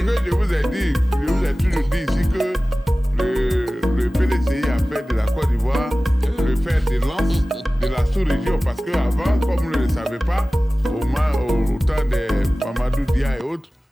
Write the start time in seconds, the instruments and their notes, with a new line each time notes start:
0.00 sub bass A#1
0.17 clean electric guitar C#5, shaker
0.32 sub bass G#1, clean electric guitar A#4, kick, shaker
0.49 shaker
0.63 synth pluck A#3 B3 C#4 D#4, clean electric guitar B4, cross-stick, shaker
0.80 sub bass A#1, clean electric guitar A#4, shaker
0.95 sub bass B1, kick, cross-stick, shaker
1.12 clean electric guitar G#4, shaker
1.27 sub bass F#1, synth pluck F#3 A#3 C#4 E4, clean electric guitar A#4, shaker
1.45 shaker
1.59 sub bass F#1, kick, shaker
1.76 clean electric guitar A#4, shaker
1.92 clean electric guitar C#5, shaker
2.08 sub bass F#1, synth pluck F#3 A#3 C#4 E4, cross-stick, shaker
2.23 kick, shaker
2.40 clean electric guitar D#5, shaker
2.55 sub bass E1, cross-stick, shaker
2.72 clean electric guitar C#5, shaker
2.87 sub bass F#1, clean electric guitar A#4, kick, shaker
3.04 shaker
3.19 synth pluck F#3 A#3 C#4 E4, clean electric guitar C#5, cross-stick, shaker
3.35 sub bass D#1, clean electric guitar A#4, shaker
3.50 kick, shaker
3.67 clean electric guitar G#4, shaker
3.83 sub bass A#1, synth pluck F#3 A#3 C#4 E4, clean electric guitar A#4, cross-stick, shaker
4.00 shaker
4.15 sub bass B1, synth pluck A#3 B3 C#4 D#4, kick, shaker
4.32 clean electric guitar A#4, shaker
4.47 clean electric guitar C#5, shaker
4.63 sub bass A#1, synth pluck A#3 B3 C#4 D#4, cross-stick, shaker
4.79 kick, shaker
4.96 clean electric guitar D#5, shaker
5.10 sub bass A#1, cross-stick
5.28 clean electric guitar C#5, shaker
5.42 sub bass G#1, clean electric guitar A#4, kick, shaker
5.59 shaker
5.74 synth pluck A#3 B3 C#4 D#4, clean electric guitar B4, cross-stick, shaker
5.91 sub bass A#1, clean electric guitar A#4, shaker
6.06 sub bass B1, kick, cross-stick, shaker
6.22 clean electric guitar G#4, shaker
6.38 sub bass F#1, synth pluck F#3 A#3 C#4 E4, clean electric guitar A#4, shaker
6.56 shaker
6.70 sub bass F#1, kick, shaker
6.87 clean electric guitar A#4, shaker
7.02 clean electric guitar C#5, shaker
7.18 sub bass F#1, synth pluck F#3 A#3 C#4 E4, cross-stick, shaker
7.34 kick, shaker
7.51 clean electric guitar D#5, shaker
7.65 sub bass E1, cross-stick
7.83 clean electric guitar C#5, shaker
7.98 sub bass F#1, clean electric guitar A#4, kick, shaker
8.15 shaker
8.29 synth pluck F#3 A#3 C#4 E4, clean electric guitar C#5, cross-stick, shaker
8.46 sub bass D#1, clean electric guitar A#4, shaker
8.61 kick, shaker
8.78 clean electric guitar G#4, shaker
8.93 sub bass A#1, synth pluck F#3 A#3 C#4 E4, clean electric guitar A#4, cross-stick, shaker
9.11 shaker
9.25 sub bass B1, synth pluck A#3 B3 C#4 D#4, kick, shaker
9.42 clean electric guitar A#4, shaker
9.58 clean electric guitar C#5, shaker
9.74 sub bass A#1, synth pluck A#3 B3 C#4 D#4, cross-stick, shaker
9.89 kick, shaker
10.06 clean electric guitar D#5, shaker
10.21 sub bass A#1, cross-stick
10.38 clean electric guitar C#5, shaker
10.53 sub bass G#1, clean electric guitar A#4, kick, shaker
10.70 shaker
10.85 synth pluck A#3 B3 C#4 D#4, clean electric guitar B4, cross-stick, shaker
11.01 sub bass A#1, clean electric guitar A#4, shaker
11.16 sub bass B1, kick, cross-stick, shaker
11.33 clean electric guitar G#4, shaker
11.49 sub bass F#1, synth pluck F#3 A#3 C#4 E4, clean electric guitar A#4, shaker
11.66 shaker
11.81 sub bass F#1, kick, shaker
11.98 clean electric guitar A#4, shaker
12.13 clean electric guitar C#5, shaker
12.29 sub bass F#1, synth pluck F#3 A#3 C#4 E4, cross-stick, shaker
12.45 kick, shaker
12.62 clean electric guitar D#5, shaker
12.76 sub bass E1, cross-stick, shaker
12.93 clean electric guitar C#5, shaker
13.08 sub bass F#1, clean electric guitar A#4, kick, high tom, shaker
13.25 high tom, shaker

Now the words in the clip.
ce que je vous ai dit. Je vous ai toujours dit ici que le, le PDCI a fait de la Côte d'Ivoire le fer de lance de la sous-région. Parce qu'avant, comme on ne le savait pas, au, ma- au- au temps de Mamadou Dia et autres,